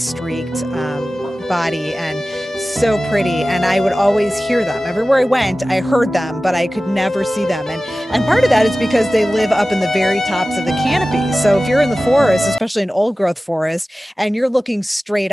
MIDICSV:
0, 0, Header, 1, 3, 480
1, 0, Start_track
1, 0, Key_signature, 1, "minor"
1, 0, Tempo, 903614
1, 40, Time_signature, 6, 3, 24, 8
1, 999, Tempo, 882353
1, 3399, Tempo, 906344
1, 4359, Tempo, 860832
1, 6855, End_track
2, 0, Start_track
2, 0, Title_t, "Violin"
2, 0, Program_c, 0, 40
2, 40, Note_on_c, 0, 71, 55
2, 285, Note_on_c, 0, 72, 59
2, 293, Note_off_c, 0, 71, 0
2, 752, Note_off_c, 0, 72, 0
2, 755, Note_on_c, 0, 74, 68
2, 1479, Note_on_c, 0, 76, 66
2, 1488, Note_off_c, 0, 74, 0
2, 1715, Note_on_c, 0, 77, 64
2, 1723, Note_off_c, 0, 76, 0
2, 2193, Note_on_c, 0, 76, 67
2, 2201, Note_off_c, 0, 77, 0
2, 2916, Note_off_c, 0, 76, 0
2, 3646, Note_on_c, 0, 72, 70
2, 4124, Note_on_c, 0, 74, 66
2, 4132, Note_off_c, 0, 72, 0
2, 4352, Note_off_c, 0, 74, 0
2, 4355, Note_on_c, 0, 75, 78
2, 4841, Note_on_c, 0, 76, 71
2, 4849, Note_off_c, 0, 75, 0
2, 5071, Note_on_c, 0, 78, 82
2, 5079, Note_off_c, 0, 76, 0
2, 5787, Note_off_c, 0, 78, 0
2, 5790, Note_on_c, 0, 79, 79
2, 5910, Note_off_c, 0, 79, 0
2, 5913, Note_on_c, 0, 81, 71
2, 6038, Note_on_c, 0, 79, 72
2, 6046, Note_off_c, 0, 81, 0
2, 6154, Note_on_c, 0, 76, 68
2, 6163, Note_off_c, 0, 79, 0
2, 6276, Note_on_c, 0, 78, 74
2, 6284, Note_off_c, 0, 76, 0
2, 6510, Note_on_c, 0, 76, 82
2, 6519, Note_off_c, 0, 78, 0
2, 6855, Note_off_c, 0, 76, 0
2, 6855, End_track
3, 0, Start_track
3, 0, Title_t, "Grand piano"
3, 0, Program_c, 1, 0
3, 0, Control_c, 1, 64, 127
3, 0, Note_on_c, 1, 59, 26
3, 0, Note_on_c, 1, 67, 27
3, 36, Note_on_c, 1, 40, 42
3, 49, Control_c, 1, 64, 0
3, 54, Note_off_c, 1, 59, 0
3, 54, Note_off_c, 1, 67, 0
3, 145, Control_c, 1, 64, 127
3, 159, Note_on_c, 1, 47, 33
3, 278, Note_on_c, 1, 59, 35
3, 354, Note_off_c, 1, 47, 0
3, 396, Note_on_c, 1, 67, 35
3, 472, Note_off_c, 1, 59, 0
3, 518, Note_on_c, 1, 71, 31
3, 589, Note_off_c, 1, 67, 0
3, 632, Note_on_c, 1, 67, 34
3, 710, Note_off_c, 1, 71, 0
3, 751, Note_on_c, 1, 71, 38
3, 827, Note_off_c, 1, 67, 0
3, 872, Note_on_c, 1, 67, 32
3, 946, Note_off_c, 1, 71, 0
3, 994, Note_on_c, 1, 71, 31
3, 1069, Note_off_c, 1, 67, 0
3, 1117, Note_on_c, 1, 67, 34
3, 1191, Note_off_c, 1, 71, 0
3, 1240, Note_on_c, 1, 71, 32
3, 1311, Note_off_c, 1, 67, 0
3, 1360, Note_on_c, 1, 67, 34
3, 1431, Note_off_c, 1, 71, 0
3, 1456, Note_off_c, 1, 40, 0
3, 1476, Note_on_c, 1, 38, 44
3, 1479, Note_off_c, 1, 67, 0
3, 1490, Control_c, 1, 64, 0
3, 1559, Control_c, 1, 64, 127
3, 1592, Note_on_c, 1, 50, 32
3, 1713, Note_on_c, 1, 59, 35
3, 1784, Note_off_c, 1, 50, 0
3, 1831, Note_on_c, 1, 68, 36
3, 1905, Note_off_c, 1, 59, 0
3, 1949, Note_on_c, 1, 71, 36
3, 2025, Note_off_c, 1, 68, 0
3, 2071, Note_on_c, 1, 68, 35
3, 2146, Note_off_c, 1, 71, 0
3, 2197, Note_on_c, 1, 71, 37
3, 2268, Note_off_c, 1, 68, 0
3, 2318, Note_on_c, 1, 68, 36
3, 2391, Note_off_c, 1, 71, 0
3, 2438, Note_on_c, 1, 71, 35
3, 2512, Note_off_c, 1, 68, 0
3, 2557, Note_on_c, 1, 68, 33
3, 2631, Note_off_c, 1, 71, 0
3, 2677, Note_on_c, 1, 71, 34
3, 2750, Note_off_c, 1, 68, 0
3, 2799, Note_on_c, 1, 68, 36
3, 2869, Note_off_c, 1, 71, 0
3, 2894, Note_off_c, 1, 38, 0
3, 2917, Note_off_c, 1, 68, 0
3, 2918, Note_on_c, 1, 36, 41
3, 2928, Control_c, 1, 64, 0
3, 3005, Control_c, 1, 64, 127
3, 3036, Note_on_c, 1, 48, 36
3, 3154, Note_on_c, 1, 60, 38
3, 3228, Note_off_c, 1, 48, 0
3, 3275, Note_on_c, 1, 64, 37
3, 3349, Note_off_c, 1, 60, 0
3, 3397, Note_on_c, 1, 69, 39
3, 3471, Note_off_c, 1, 64, 0
3, 3520, Note_on_c, 1, 72, 40
3, 3591, Note_off_c, 1, 69, 0
3, 3641, Note_on_c, 1, 69, 40
3, 3714, Note_off_c, 1, 72, 0
3, 3763, Note_on_c, 1, 72, 38
3, 3835, Note_off_c, 1, 69, 0
3, 3883, Note_on_c, 1, 69, 36
3, 3955, Note_off_c, 1, 72, 0
3, 4004, Note_on_c, 1, 72, 41
3, 4075, Note_off_c, 1, 69, 0
3, 4123, Note_on_c, 1, 69, 39
3, 4195, Note_off_c, 1, 72, 0
3, 4239, Note_on_c, 1, 64, 39
3, 4313, Note_off_c, 1, 69, 0
3, 4338, Note_off_c, 1, 36, 0
3, 4358, Note_off_c, 1, 64, 0
3, 4358, Note_on_c, 1, 35, 50
3, 4368, Control_c, 1, 64, 0
3, 4466, Control_c, 1, 64, 127
3, 4479, Note_on_c, 1, 42, 36
3, 4601, Note_on_c, 1, 59, 38
3, 4674, Note_off_c, 1, 42, 0
3, 4719, Note_on_c, 1, 63, 41
3, 4794, Note_off_c, 1, 59, 0
3, 4841, Note_on_c, 1, 71, 40
3, 4911, Note_off_c, 1, 63, 0
3, 4959, Note_on_c, 1, 63, 43
3, 5031, Note_off_c, 1, 71, 0
3, 5074, Note_on_c, 1, 75, 45
3, 5148, Note_off_c, 1, 63, 0
3, 5190, Note_on_c, 1, 71, 43
3, 5265, Note_off_c, 1, 75, 0
3, 5309, Note_on_c, 1, 75, 42
3, 5383, Note_off_c, 1, 71, 0
3, 5428, Note_on_c, 1, 71, 44
3, 5504, Note_off_c, 1, 75, 0
3, 5549, Note_on_c, 1, 63, 38
3, 5625, Note_off_c, 1, 71, 0
3, 5670, Note_on_c, 1, 59, 39
3, 5746, Note_off_c, 1, 63, 0
3, 5774, Note_off_c, 1, 35, 0
3, 5794, Note_off_c, 1, 59, 0
3, 5794, Note_on_c, 1, 31, 54
3, 5807, Control_c, 1, 64, 0
3, 5880, Control_c, 1, 64, 127
3, 5915, Note_on_c, 1, 38, 40
3, 6034, Note_on_c, 1, 59, 47
3, 6108, Note_off_c, 1, 38, 0
3, 6153, Note_on_c, 1, 62, 47
3, 6228, Note_off_c, 1, 59, 0
3, 6275, Note_on_c, 1, 71, 44
3, 6347, Note_off_c, 1, 62, 0
3, 6399, Note_on_c, 1, 62, 45
3, 6468, Note_off_c, 1, 71, 0
3, 6494, Note_off_c, 1, 31, 0
3, 6517, Note_on_c, 1, 33, 53
3, 6518, Note_off_c, 1, 62, 0
3, 6528, Control_c, 1, 64, 0
3, 6612, Control_c, 1, 64, 127
3, 6638, Note_on_c, 1, 45, 39
3, 6759, Note_on_c, 1, 62, 43
3, 6832, Note_off_c, 1, 45, 0
3, 6855, Note_off_c, 1, 33, 0
3, 6855, Note_off_c, 1, 62, 0
3, 6855, End_track
0, 0, End_of_file